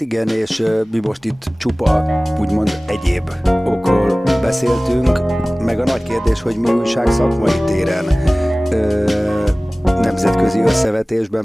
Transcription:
0.27 snare
0.50 snare
0.67 high tom
1.06 mid tom
1.30 mid tom
1.47 floor tom
1.69 floor tom
1.85 fingered electric bass D#2, reed electric piano D#3 D#4 C#5 F#5, muted clean electric guitar stroke, kick, closed hi-hat
2.08 clean electric guitar D#4 F#4 D#5
2.25 muted clean electric guitar stroke, closed hi-hat
2.48 muted clean electric guitar stroke, closed hi-hat
2.66 muted clean electric guitar stroke, snare, closed hi-hat
2.88 clean electric guitar D#4 F#4 C#5
3.05 fingered electric bass F1, muted clean electric guitar stroke, kick, closed hi-hat
3.29 muted clean electric guitar stroke, closed hi-hat
3.44 fingered electric bass F#1, reed electric piano F#3 C#4 A#4 F5, kick, closed hi-hat
3.69 muted clean electric guitar stroke
3.84 fingered electric bass A#1, reed electric piano F#3 C#4 A#4 C5, clean electric guitar F4 A#4 C#5, closed hi-hat
4.09 muted clean electric guitar stroke, closed hi-hat
4.25 fingered electric bass C2, reed electric piano C3 C4 A#4 E5, muted clean electric guitar stroke, snare, closed hi-hat
4.49 muted clean electric guitar stroke, muted fingered electric bass stroke, closed hi-hat
4.66 fingered electric bass C2, clean electric guitar E4 A#4 C5, open hi-hat
4.89 muted clean electric guitar stroke, closed hi-hat
5.06 fingered electric bass F1, reed electric piano F3 C4 G#4 D#5, muted clean electric guitar stroke, kick, closed hi-hat
5.29 clean electric guitar D#4 G#4 D#5, closed hi-hat
5.46 muted clean electric guitar stroke, closed hi-hat
5.69 muted clean electric guitar stroke, closed hi-hat
5.86 muted clean electric guitar stroke, snare, closed hi-hat
6.10 clean electric guitar D#4 G#4 C5
6.27 fingered electric bass G#1, muted clean electric guitar stroke, kick, closed hi-hat
6.50 muted clean electric guitar stroke, closed hi-hat
6.65 fingered electric bass A#1, reed electric piano A#3 F4 G#4 C#5, closed hi-hat
6.90 muted clean electric guitar stroke, closed hi-hat
7.05 fingered electric bass C#2, reed electric piano A#3 F4 G#4 A#4, clean electric guitar F4 G#4 C#5, kick, closed hi-hat
7.30 muted clean electric guitar stroke, closed hi-hat
7.46 fingered electric bass E1, reed electric piano E3 E4 G4 D5, clean electric guitar E4 G4 D5, snare, closed hi-hat
7.71 fingered electric bass E1
7.86 muted clean electric guitar stroke, open hi-hat
8.10 fingered electric bass C#2, clean electric guitar E4 G4 D5, kick, closed hi-hat
8.25 fingered electric bass D#2, reed electric piano D#3 C#4 F#4 D#5, muted clean electric guitar stroke, kick, closed hi-hat
8.50 clean electric guitar D#4 F#4 D#5
8.66 muted clean electric guitar stroke, closed hi-hat
8.89 muted clean electric guitar stroke, closed hi-hat
9.05 muted clean electric guitar stroke, snare, closed hi-hat
9.28 clean electric guitar D#4 F#4 C#5
9.46 fingered electric bass F1, muted clean electric guitar stroke, kick, closed hi-hat
9.69 muted clean electric guitar stroke, closed hi-hat
9.85 fingered electric bass F#1, reed electric piano F#3 C#4 A#4 F5, kick, closed hi-hat
10.08 muted clean electric guitar stroke, closed hi-hat
10.25 fingered electric bass A#1, reed electric piano F#3 C#4 A#4 F5, clean electric guitar F4 A#4 C#5, closed hi-hat
10.48 muted clean electric guitar stroke, closed hi-hat
10.65 fingered electric bass C2, reed electric piano C3 C4 A#4 D#5, muted clean electric guitar stroke, snare, closed hi-hat
10.74 reed electric piano E5

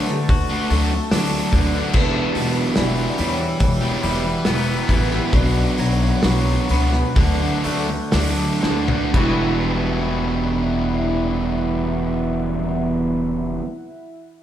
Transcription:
Already playing: upright bass D3, distorted electric guitar D3, clean electric guitar A3, ambient pad D4 A4 F#5 A5, vibraphone B4
0.07 muted distorted electric guitar stroke, snare
0.29 upright bass D2, clean electric guitar F#4, kick, open hi-hat
0.50 distorted electric guitar A3 D4 F#4
0.70 upright bass D2, distorted electric guitar F#3 A3 D4 F#4, vibraphone A4, open hi-hat
0.92 muted distorted electric guitar stroke
1.11 upright bass D2, distorted electric guitar D3 F#3 A3 D4 F#4, snare, open hi-hat
1.52 upright bass D2, clean electric guitar D3, distorted electric guitar F#3 A3 D4 F#4, vibraphone B4, kick, open hi-hat
1.73 distorted electric guitar A3 D4 F#4
1.93 upright bass E1, clean electric guitar E2, distorted electric guitar E3 B3 E4 G4, vibraphone B4, ambient pad B4 F#5 G5 E6, kick, crash
2.35 upright bass E1, clean electric guitar B2, open hi-hat
2.76 upright bass E1, distorted electric guitar E3 B3 E4 G4, vibraphone D5, snare, open hi-hat
3.18 upright bass E2, distorted electric guitar E3 B3 E4 G4, clean electric guitar G3, vibraphone C#5, open hi-hat
3.39 muted distorted electric guitar stroke
3.60 upright bass E1, kick, open hi-hat
3.81 distorted electric guitar B3 E4 G4
4.03 upright bass E1, distorted electric guitar E3 B3 E4 G4, clean electric guitar G3, vibraphone B4, open hi-hat
4.25 muted distorted electric guitar stroke
4.45 upright bass E1, distorted electric guitar E3 B3 E4 G4, snare, open hi-hat
4.88 upright bass A1, distorted electric guitar E3 B3 E4 G4, vibraphone B4, kick, open hi-hat
5.11 distorted electric guitar B3 E4 G4, snare
5.32 upright bass B1, distorted electric guitar B2 F#3 B3 D4 F#4, ambient pad D4, vibraphone D5, kick, open hi-hat
5.77 upright bass B1, clean electric guitar F#3, open hi-hat
6.23 upright bass B1, distorted electric guitar B2 F#3 B3 D4 F#4, snare, open hi-hat
6.68 upright bass C#2, distorted electric guitar F#3 B3 D4 F#4, vibraphone B4, open hi-hat
6.93 muted distorted electric guitar stroke, snare
7.15 upright bass D2, distorted electric guitar D3 F#3 A3 D4 F#4, ambient pad A4, kick, open hi-hat
7.39 distorted electric guitar A3 D4 F#4
7.63 upright bass D2, distorted electric guitar F#3 A3 D4 F#4, vibraphone A4, open hi-hat
7.89 muted distorted electric guitar stroke
8.12 upright bass D2, distorted electric guitar D3 F#3 A3 D4 F#4, snare, open hi-hat
8.62 upright bass D2, clean electric guitar D3, distorted electric guitar F#3 A3 D4 F#4, vibraphone B4, snare
8.88 distorted electric guitar A3 D4 F#4, floor tom
9.13 upright bass E1, clean electric guitar E2 B2, distorted electric guitar E3 G3 B3 E4, ambient pad E3 E4 E5 F#5, vibraphone E4, kick, crash
9.17 clean electric guitar F#4

